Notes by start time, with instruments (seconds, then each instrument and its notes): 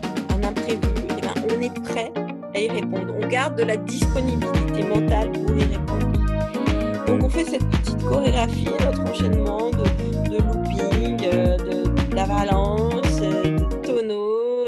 Already playing: ambient pad F#2 D#3 A#3
0.03 synth stab F#3 D#4 A#4, synth pluck F#5, muted clean electric guitar stroke, snare, open hi-hat, shaker
0.17 clean electric guitar C#4, snare, closed hi-hat, shaker
0.30 synth pluck F#5, kick, snare, shaker
0.43 clean electric guitar C#4, synth pluck F#5, snare, closed hi-hat, shaker
0.56 synth stab F#3 D#4 A#4, synth pluck D#5, muted clean electric guitar stroke, snare, open hi-hat, shaker
0.70 clean electric guitar D#4, synth pluck F#4, snare, closed hi-hat, shaker
0.83 synth stab F#3 D#4 A#4, synth pluck F#4, kick, snare, shaker
0.96 synth pluck D#5, snare, closed hi-hat, shaker
1.09 synth stab F#3 D#4 A#4, clean electric guitar D#4, synth pluck F#5, snare, open hi-hat, shaker
1.23 snare, closed hi-hat, shaker
1.36 clean electric guitar C#4, synth pluck F#5, snare, shaker
1.49 synth stab F#3 D#4 A#4, muted clean electric guitar stroke, snare, closed hi-hat, shaker
1.63 synth pluck F#5, open hi-hat, shaker
1.76 clean electric guitar A#3, closed hi-hat, shaker
1.89 ambient pad A#2 F3 D4, synth stab F3 D4 A#4, synth pluck A#3, clean electric guitar A#3
2.03 synth pluck A#4
2.16 synth stab F3 D4 G#4, synth pluck D5, muted clean electric guitar stroke
2.29 clean electric guitar C#4
2.43 synth pluck D5
2.56 clean electric guitar D4, synth pluck D5
2.69 synth stab F3 D4 A#4, synth pluck A#4, muted clean electric guitar stroke
2.82 synth pluck A#3, clean electric guitar A#3
2.95 synth stab F3 D4 A#4, synth pluck A#3
3.09 synth pluck A#4
3.22 synth stab F3 D4 A#4, clean electric guitar C#4, synth pluck D5
3.49 synth pluck D5
3.62 synth stab F3 D4 G#4, clean electric guitar D4
3.75 synth pluck D5, muted clean electric guitar stroke
3.89 clean electric guitar A#3
4.02 picked electric bass D#2, ambient pad D#3 A#3 F#4, synth stab F#3 A#3 D#4 A#4, supersaw synth A#3 A#4, clean electric guitar D#4, kick, crash, shaker
4.16 closed hi-hat, shaker
4.28 muted clean electric guitar stroke, open hi-hat, shaker
4.41 synth stab F#3 A#3 D#4 A#4, clean electric guitar C#4, supersaw synth C#4 C#5, closed hi-hat, shaker
4.55 picked electric bass D#3, supersaw synth D#4 D#5, kick, snare, clap, shaker
4.68 clean electric guitar C#4, closed hi-hat, shaker
4.81 synth stab F#3 A#3 D#4 F#4, supersaw synth D#4 D#5, muted clean electric guitar stroke, open hi-hat, shaker
4.95 picked electric bass D#3, clean electric guitar D#4, closed hi-hat, shaker
5.08 supersaw synth C#4 C#5, kick, shaker
5.21 synth stab F#3 A#3 D#4 G#4, closed hi-hat, shaker
5.34 clean electric guitar D#4, open hi-hat, shaker
5.48 picked electric bass D#2, supersaw synth C#4 C#5, closed hi-hat, shaker
5.61 clean electric guitar C#4, kick, snare, clap, shaker
5.74 picked electric bass D2, synth stab F#3 A#3 D#4 A#4, muted clean electric guitar stroke, closed hi-hat, shaker
5.88 picked electric bass G#1, synth stab G#3 B3 D#4 B4, ambient pad G#3 D#4 B4, supersaw synth D#4 D#5, open hi-hat, shaker
6.01 clean electric guitar B3, closed hi-hat, shaker
6.14 clean electric guitar G#3, supersaw synth D#4 D#5, kick, shaker
6.28 closed hi-hat, shaker
6.41 muted clean electric guitar stroke, open hi-hat, shaker
6.54 synth stab G#3 B3 D#4 B4, clean electric guitar A#3, supersaw synth C#4 C#5, closed hi-hat, shaker
6.67 picked electric bass G#2, supersaw synth D#4 D#5, kick, snare, clap, shaker
6.81 clean electric guitar A#3, closed hi-hat, shaker
6.94 synth stab G#3 B3 D#4 B4, supersaw synth C#4 C#5, muted clean electric guitar stroke, open hi-hat, shaker
7.07 picked electric bass G#2, clean electric guitar B3, closed hi-hat, shaker
7.21 kick, shaker
7.34 synth stab G#3 B3 D#4 B4, closed hi-hat, shaker
7.47 clean electric guitar B3, open hi-hat, shaker
7.60 picked electric bass G#1, closed hi-hat, shaker
7.74 kick, snare, clap, shaker
7.87 picked electric bass G#1, synth stab G#3 B3 D#4 F4, clean electric guitar A#3, closed hi-hat, shaker
8.00 supersaw synth B3 B4, muted clean electric guitar stroke, open hi-hat, shaker
8.13 clean electric guitar G#3, closed hi-hat, shaker
8.26 picked electric bass F#1, synth stab F#3 A#3 D#4 A#4, ambient pad F#3 A#4, supersaw synth A#3 A#4, clean electric guitar D#4, kick, shaker
8.40 closed hi-hat, shaker
8.53 muted clean electric guitar stroke, open hi-hat, shaker
8.66 synth stab F#3 A#3 D#4 A#4, clean electric guitar C#4, supersaw synth C#4 C#5, closed hi-hat, shaker
8.80 picked electric bass F#2, supersaw synth D#4 D#5, kick, snare, clap, shaker
8.93 clean electric guitar C#4, closed hi-hat, shaker
9.06 synth stab F#3 A#3 D#4 G#4, supersaw synth D#4 D#5, muted clean electric guitar stroke, open hi-hat, shaker
9.20 picked electric bass F#2, clean electric guitar D#4, closed hi-hat, shaker
9.33 supersaw synth C#4 C#5, kick, shaker
9.46 synth stab F#3 A#3 D#4 A#4, closed hi-hat, shaker
9.59 clean electric guitar D#4, open hi-hat, shaker
9.72 picked electric bass F#1, supersaw synth C#4 C#5, closed hi-hat, shaker
9.86 clean electric guitar C#4, kick, snare, clap, shaker
9.99 picked electric bass G#1, synth stab F#3 A#3 D#4 A#4, muted clean electric guitar stroke, closed hi-hat, shaker
10.12 supersaw synth D#4 D#5, open hi-hat, shaker
10.25 clean electric guitar D#4, closed hi-hat, shaker
10.39 picked electric bass A#1, synth stab F3 A#3 D4 A#4, ambient pad F3 A#3 D4, clean electric guitar A#3, supersaw synth F4 F5, kick, shaker
10.53 closed hi-hat, shaker
10.65 muted clean electric guitar stroke, open hi-hat, shaker
10.79 synth stab F3 A#3 D4 A#4, clean electric guitar C#4, supersaw synth D4 D5, closed hi-hat, shaker
10.92 picked electric bass A#2, supersaw synth F4 F5, kick, snare, clap, shaker
11.05 clean electric guitar C#4, closed hi-hat, shaker
11.18 synth stab F3 A#3 D4 G#4, supersaw synth D4 D5, muted clean electric guitar stroke, open hi-hat, shaker
11.32 picked electric bass A#2, clean electric guitar D4, clap, closed hi-hat, shaker
11.45 kick, shaker
11.58 synth stab F3 A#3 D4 A#4, supersaw synth A#3 A#4, closed hi-hat, shaker
11.72 clean electric guitar D4, open hi-hat, shaker
11.85 picked electric bass A#1, supersaw synth C#4 C#5, closed hi-hat, shaker
11.98 kick, snare, clap, shaker
12.11 picked electric bass G#1, synth stab F3 A#3 D4 A#4, clean electric guitar A#3, closed hi-hat, shaker
12.25 supersaw synth D4 D5, muted clean electric guitar stroke, open hi-hat, shaker
12.38 clean electric guitar G#3, closed hi-hat, shaker
12.51 picked electric bass D#2, ambient pad D#3 F#4, synth stab F#3 A#3 D#4 A#4, supersaw synth A#3 A#4, clean electric guitar D#4, kick, shaker
12.65 closed hi-hat, shaker
12.78 muted clean electric guitar stroke, open hi-hat, shaker
12.91 synth stab F#3 A#3 D#4 A#4, clean electric guitar C#4, supersaw synth C#4 C#5, closed hi-hat, shaker
13.04 picked electric bass D#3, supersaw synth D#4 D#5, kick, snare, clap, shaker
13.18 clean electric guitar C#4, closed hi-hat, shaker
13.31 synth stab F#3 A#3 D#4 A#4, supersaw synth D#4 D#5, muted clean electric guitar stroke, open hi-hat, shaker
13.44 picked electric bass D#3, clean electric guitar D#4, closed hi-hat, shaker
13.58 supersaw synth C#4 C#5, kick, shaker
13.71 synth stab F#3 A#3 D#4 A#4, closed hi-hat, shaker
13.84 clean electric guitar D#4, open hi-hat, shaker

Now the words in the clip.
un imprévu, eh ben, on est prêt à y répondre. On garde de la disponibilité mentale pour y répondre. Donc, on fait cette petite chorégraphie, notre enchaînement de, looping, euh, d'avalanche, euh, de, tonneaux,